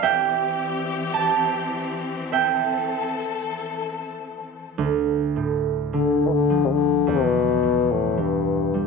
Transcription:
0.00 4.74 C4 medium
0.00 0.77 D5 medium
0.00 2.27 E5 medium
0.00 1.58 G5 medium
0.04 4.74 E3 medium
0.04 2.30 G4 medium
1.14 2.59 A5 medium
2.31 4.75 A4 medium
2.31 4.74 E5 soft
2.31 4.15 G5 medium
4.78 7.12 D2 medium
5.36 5.99 A2 soft
5.93 7.12 D3 soft
5.93 6.28 D3 medium
6.27 6.34 E3 medium
6.32 6.67 D3 medium
6.50 7.12 F3 soft
6.65 6.73 C3 medium
6.71 7.11 D3 medium
7.07 8.87 E2 medium
7.07 7.93 B2 medium
7.63 8.87 B2 soft
7.92 8.21 A2 medium
8.17 8.87 G2 medium
8.17 8.87 E3 soft
8.74 8.87 G3 soft

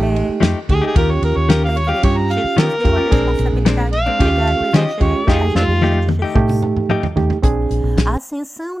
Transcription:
0.00 0.21 A1 medium
0.00 0.50 A3 medium
0.00 0.50 D#4 medium
0.00 0.51 G4 medium
0.16 ride medium
0.29 muted fingered electric bass stroke soft
0.40 0.53 F2 medium
0.40 0.58 F3 medium
0.40 0.58 A3 medium
0.40 0.58 D#4 medium
0.40 0.59 G4 loud
0.40 snare loud
0.40 ride medium
0.69 0.80 D2 medium
0.69 0.90 A3 medium
0.69 0.91 D#4 medium
0.69 0.91 G4 medium
0.69 0.83 G#4 loud
0.69 kick medium
0.69 ride medium
0.82 0.95 A3 soft
0.82 0.96 D#4 soft
0.82 0.95 G4 medium
0.87 0.97 G#4 medium
0.95 1.18 D#2 loud
0.95 1.12 D#3 medium
0.95 1.12 C#4 medium
0.95 1.80 C#4 medium
0.95 1.13 F4 medium
0.95 1.80 F4 medium
0.95 1.13 G4 medium
0.95 1.81 G4 medium
0.95 1.12 A#4 loud
0.95 kick loud
0.95 ride medium
1.11 1.23 C#5 medium
1.22 1.34 D#2 medium
1.22 1.38 A#4 medium
1.22 ride medium
1.36 1.91 D#2 loud
1.36 1.52 C#5 medium
1.49 1.66 D#3 medium
1.49 1.66 C#4 medium
1.49 1.67 F4 medium
1.49 1.67 G4 loud
1.49 1.63 A#4 medium
1.49 snare loud
1.49 ride medium
1.64 1.79 F5 medium
1.77 1.91 C#5 loud
1.77 ride medium
1.89 2.07 C#4 soft
1.89 2.07 F4 medium
1.89 2.06 G4 medium
1.89 2.02 F5 loud
2.03 2.37 G2 medium
2.03 2.66 C#4 medium
2.03 2.67 F4 medium
2.03 2.67 G4 medium
2.03 2.19 C#5 medium
2.03 kick medium
2.03 ride medium
2.17 2.33 A#5 medium
2.31 2.58 F5 medium
2.31 ride medium
2.44 muted fingered electric bass stroke soft
2.57 2.74 D#3 medium
2.57 2.69 D#3 medium
2.57 2.74 C#4 medium
2.57 2.74 F4 medium
2.57 2.75 G4 loud
2.57 3.63 A#4 loud
2.57 snare medium
2.57 ride medium
2.84 2.96 F2 medium
2.84 3.05 C#4 medium
2.84 3.06 F4 medium
2.84 3.06 G4 medium
2.84 kick medium
2.84 ride soft
2.97 3.12 C#4 soft
2.97 3.12 F4 medium
2.97 3.11 G4 medium
3.10 3.34 A#1 loud
3.10 3.28 A#2 medium
3.10 3.28 G#3 medium
3.10 3.94 C4 medium
3.10 3.28 C4 medium
3.10 3.95 D4 medium
3.10 3.29 D4 medium
3.10 3.95 G#4 medium
3.10 kick loud
3.10 ride medium
3.39 3.50 A#1 loud
3.39 ride medium
3.53 4.07 A#1 loud
3.65 3.82 A#2 loud
3.65 3.82 G#3 medium
3.65 3.82 C4 loud
3.65 3.83 D4 medium
3.65 snare loud
3.65 ride medium
3.93 4.71 F5 loud
3.93 ride medium
4.06 4.21 G#3 medium
4.06 4.20 C4 medium
4.06 4.20 D4 medium
4.19 4.53 D#2 medium
4.19 4.36 D#3 medium
4.19 4.82 C#4 medium
4.19 4.36 C#4 medium
4.19 4.83 F4 medium
4.19 4.37 F4 medium
4.19 4.83 G4 medium
4.19 4.37 G4 medium
4.19 kick medium
4.19 ride medium
4.47 ride medium
4.60 muted fingered electric bass stroke soft
4.73 4.90 D#3 medium
4.73 4.85 D#3 medium
4.73 4.90 C#4 medium
4.73 4.90 F4 medium
4.73 4.91 G4 medium
4.73 4.83 G#4 medium
4.73 4.84 C5 medium
4.73 5.01 D#5 medium
4.73 snare loud
4.73 ride medium
5.00 5.12 D#2 medium
5.00 5.21 C#4 medium
5.00 5.21 F4 medium
5.00 5.22 G4 medium
5.00 5.27 C#5 medium
5.00 kick medium
5.00 ride medium
5.27 5.50 F2 loud
5.27 5.44 F3 medium
5.27 6.11 A3 medium
5.27 5.44 A3 medium
5.27 6.11 D#4 medium
5.27 5.44 D#4 medium
5.27 5.37 D#4 medium
5.27 5.38 F4 medium
5.27 6.11 G4 medium
5.27 5.45 G4 medium
5.27 5.55 G#4 loud
5.27 kick loud
5.27 snare medium
5.55 5.66 F2 medium
5.55 5.63 C4 medium
5.55 5.62 D4 medium
5.55 6.07 F4 loud
5.55 snare medium
5.68 6.23 F2 loud
5.81 5.98 F3 medium
5.81 5.98 A3 medium
5.81 5.98 D#4 medium
5.81 5.99 G4 loud
5.81 high tom medium
6.09 high tom medium
6.22 6.39 A3 medium
6.22 6.39 D#4 medium
6.22 6.38 G4 medium
6.35 6.68 A2 loud
6.35 6.98 A3 medium
6.35 6.98 D#4 medium
6.35 6.98 G4 medium
6.35 kick medium
6.35 mid tom medium
6.49 mid tom medium
6.62 mid tom medium
6.76 muted fingered electric bass stroke soft
6.76 mid tom medium
6.89 7.00 F3 medium
6.89 7.06 F3 medium
6.89 7.06 A3 medium
6.89 7.06 D#4 loud
6.89 7.06 G4 loud
6.89 mid tom medium
7.03 floor tom medium
7.16 7.27 D#2 medium
7.16 7.37 A3 medium
7.16 7.37 D#4 medium
7.16 7.37 G4 medium
7.16 floor tom medium
7.30 floor tom medium
7.42 7.65 A#1 loud
7.42 8.18 C4 medium
7.42 8.18 D4 medium
7.42 8.18 G#4 medium
7.42 kick medium
7.42 closed hi-hat medium
7.70 7.81 A#1 medium
7.70 closed hi-hat medium
7.84 8.18 A#1 medium
7.98 kick medium
7.98 snare loud
7.98 closed hi-hat medium

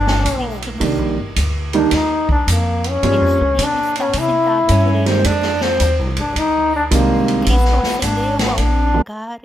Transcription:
0.00 0.24 G1 medium
0.00 0.60 D4 medium
0.07 snare soft
0.25 0.79 B1 medium
0.25 kick soft
0.25 hi-hat pedal soft
0.25 ride medium
0.62 ride soft
0.80 0.98 C2 medium
0.80 1.14 D#3 medium
0.80 1.14 G3 soft
0.80 1.14 A#3 soft
0.80 1.14 D4 medium
0.80 kick soft
0.80 ride soft
0.98 1.17 A#1 soft
1.18 1.35 G1 medium
1.36 1.90 D2 medium
1.36 kick soft
1.36 hi-hat pedal soft
1.36 ride medium
1.73 1.90 D#3 medium
1.73 1.90 G3 medium
1.73 1.90 A#3 medium
1.73 1.96 D4 medium
1.73 1.91 D#4 medium
1.73 ride soft
1.91 2.46 D#2 medium
1.91 2.30 D#4 medium
1.91 kick soft
1.91 snare soft
1.91 ride medium
2.29 2.48 D4 medium
2.29 kick soft
2.47 3.01 F2 medium
2.47 kick soft
2.47 hi-hat pedal medium
2.47 ride medium
2.52 2.90 A#3 medium
2.84 ride soft
2.89 3.65 C#4 medium
3.02 3.21 G2 medium
3.02 3.36 F3 medium
3.02 3.37 G3 medium
3.02 3.37 A#3 soft
3.02 3.37 C#4 medium
3.02 kick soft
3.02 ride soft
3.21 3.40 F2 soft
3.40 3.57 C#2 medium
3.58 4.12 A#2 medium
3.58 kick soft
3.58 hi-hat pedal soft
3.58 ride medium
3.64 3.98 D4 medium
3.95 4.20 C#4 medium
3.95 ride soft
4.13 4.68 C3 medium
4.13 kick soft
4.13 ride soft
4.19 5.09 E4 medium
4.69 5.23 G2 medium
4.69 5.08 C#4 medium
4.69 kick soft
4.69 hi-hat pedal soft
4.69 ride medium
5.06 5.23 D#3 medium
5.06 5.23 G3 soft
5.06 5.23 G#3 medium
5.06 5.23 A#3 medium
5.06 5.27 C4 medium
5.06 snare soft
5.06 ride soft
5.24 5.79 F2 medium
5.24 5.64 D4 medium
5.24 kick soft
5.24 ride medium
5.42 snare soft
5.61 5.99 C4 medium
5.61 snare soft
5.80 5.99 D#2 medium
5.80 kick soft
5.80 hi-hat pedal soft
5.80 ride medium
5.99 6.17 C2 soft
6.17 6.35 G#1 medium
6.17 6.40 D4 medium
6.17 ride soft
6.36 6.90 D2 medium
6.36 6.74 D#4 medium
6.36 kick soft
6.36 ride medium
6.76 6.84 D4 medium
6.91 7.45 C2 medium
6.91 7.47 D#3 medium
6.91 7.47 G3 medium
6.91 7.47 G#3 medium
6.91 7.44 A#3 medium
6.91 7.47 C4 medium
6.91 kick soft
6.91 hi-hat pedal soft
6.91 ride medium
7.28 ride soft
7.46 7.81 A#1 medium
7.46 8.05 B3 medium
7.46 kick soft
7.46 ride medium
7.65 snare soft
7.83 muted upright bass stroke soft
7.83 snare soft
8.02 8.56 G#1 medium
8.02 8.43 D4 medium
8.02 kick soft
8.02 hi-hat pedal medium
8.02 ride medium
8.39 8.61 B3 medium
8.39 snare soft
8.39 ride soft
8.57 9.03 A#1 medium
8.57 9.03 D4 medium
8.57 kick soft
8.57 ride soft
8.94 9.03 D3 medium
8.94 9.03 F3 soft
8.94 9.03 G#3 soft
8.94 9.03 B3 medium

